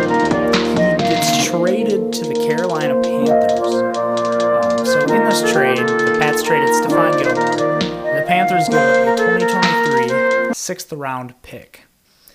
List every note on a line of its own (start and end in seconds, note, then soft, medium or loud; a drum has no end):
0.00 0.21 D#1 loud
0.00 1.39 D#3 medium
0.00 1.41 D#3 medium
0.00 1.41 A#3 medium
0.00 1.40 D#4 medium
0.00 1.41 D#4 medium
0.00 1.41 F4 medium
0.00 1.42 F4 medium
0.00 1.42 A#4 medium
0.00 closed hi-hat medium
0.08 0.30 A#4 medium
0.08 closed hi-hat soft
0.14 closed hi-hat medium
0.20 0.30 D#2 loud
0.20 closed hi-hat medium
0.25 closed hi-hat medium
0.31 0.75 D#2 loud
0.31 0.52 D5 medium
0.31 kick medium
0.31 closed hi-hat medium
0.54 snare loud
0.54 clap loud
0.54 closed hi-hat medium
0.65 closed hi-hat medium
0.76 0.98 A#1 loud
0.76 0.98 D#5 medium
0.76 kick medium
0.76 closed hi-hat medium
0.99 1.21 D1 loud
0.99 1.42 F5 medium
0.99 kick loud
0.99 snare medium
0.99 closed hi-hat soft
1.05 snare medium
1.05 closed hi-hat medium
1.11 snare medium
1.11 closed hi-hat medium
1.16 snare medium
1.22 snare medium
1.22 closed hi-hat medium
1.28 snare medium
1.28 closed hi-hat medium
1.33 snare loud
1.33 closed hi-hat soft
1.39 3.20 A#3 medium
1.39 snare medium
1.43 5.05 A#2 medium
1.43 5.04 A#3 medium
1.43 7.77 F4 medium
1.43 3.22 A#4 medium
1.43 5.04 C5 medium
1.43 1.77 C5 medium
1.43 3.23 C5 medium
1.43 closed hi-hat medium
1.49 3.25 F5 medium
1.67 closed hi-hat medium
1.79 1.89 A#4 medium
1.90 2.12 A4 medium
1.90 closed hi-hat medium
2.13 2.77 A#4 medium
2.13 closed hi-hat medium
2.24 closed hi-hat medium
2.35 closed hi-hat medium
2.43 closed hi-hat medium
2.50 closed hi-hat soft
2.58 closed hi-hat medium
2.64 closed hi-hat medium
2.70 closed hi-hat medium
2.75 closed hi-hat soft
2.81 3.24 C5 medium
2.81 closed hi-hat medium
3.04 closed hi-hat medium
3.22 5.02 A#3 medium
3.22 5.04 A#4 medium
3.26 5.05 C5 medium
3.26 3.58 D#5 loud
3.26 closed hi-hat medium
3.31 5.07 F5 medium
3.49 closed hi-hat medium
3.57 closed hi-hat medium
3.61 3.71 D5 medium
3.61 closed hi-hat soft
3.72 3.93 C5 medium
3.72 closed hi-hat medium
3.94 4.82 D5 medium
3.94 closed hi-hat medium
4.17 closed hi-hat medium
4.25 closed hi-hat medium
4.32 closed hi-hat soft
4.40 closed hi-hat medium
4.63 closed hi-hat soft
4.70 closed hi-hat medium
4.78 closed hi-hat medium
4.85 5.07 C5 medium
4.85 closed hi-hat medium
4.93 closed hi-hat medium
5.01 6.84 D#3 medium
5.01 closed hi-hat medium
5.07 7.78 D#2 medium
5.07 7.78 D#3 medium
5.07 7.78 A#3 medium
5.07 6.86 D#4 medium
5.07 6.87 F4 medium
5.07 5.40 A#4 medium
5.07 closed hi-hat medium
5.13 6.89 A#3 medium
5.31 closed hi-hat medium
5.42 5.53 A4 medium
5.54 5.75 G4 medium
5.54 closed hi-hat medium
5.76 6.41 A4 medium
5.76 closed hi-hat medium
5.88 closed hi-hat medium
5.99 closed hi-hat medium
6.07 closed hi-hat medium
6.14 closed hi-hat soft
6.22 closed hi-hat medium
6.27 closed hi-hat medium
6.33 closed hi-hat medium
6.39 closed hi-hat soft
6.44 6.87 A#4 medium
6.44 closed hi-hat medium
6.67 closed hi-hat medium
6.86 8.66 D#3 medium
6.86 8.67 D#4 medium
6.90 8.69 F4 medium
6.90 7.22 D5 loud
6.90 closed hi-hat medium
6.95 8.71 C5 medium
7.13 closed hi-hat medium
7.18 closed hi-hat medium
7.24 7.35 C5 medium
7.24 closed hi-hat medium
7.30 closed hi-hat medium
7.35 7.57 A#4 medium
7.35 closed hi-hat soft
7.41 closed hi-hat medium
7.47 closed hi-hat medium
7.52 closed hi-hat medium
7.58 7.79 D5 medium
7.58 closed hi-hat medium
7.81 kick loud
7.81 snare medium
8.04 8.25 D#5 medium
8.26 8.69 F5 medium
8.68 10.48 A#3 medium
8.68 10.49 A#4 medium
8.68 9.04 C5 loud
8.72 10.53 A#3 medium
8.72 10.53 C4 medium
8.72 10.53 F4 medium
8.72 10.51 C5 medium
8.72 closed hi-hat medium
8.72 crash medium
8.77 10.52 F5 medium
8.95 closed hi-hat medium
9.06 9.16 A#4 medium
9.17 9.39 A4 medium
9.17 closed hi-hat medium
9.40 10.04 A#4 medium
9.40 closed hi-hat medium
9.51 closed hi-hat medium
9.63 snare loud
9.63 clap loud
9.63 closed hi-hat medium
9.70 closed hi-hat medium
9.78 closed hi-hat soft
9.86 closed hi-hat medium
9.91 closed hi-hat medium
9.97 closed hi-hat medium
10.03 closed hi-hat soft
10.08 10.51 C5 medium
10.08 closed hi-hat medium
10.31 closed hi-hat medium
10.50 10.53 A#3 medium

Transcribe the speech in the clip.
he gets traded to the Carolina Panthers. Um, so in this trade, the Pats traded Stephon Gilmore, and the Panthers give up a 2023 sixth round pick.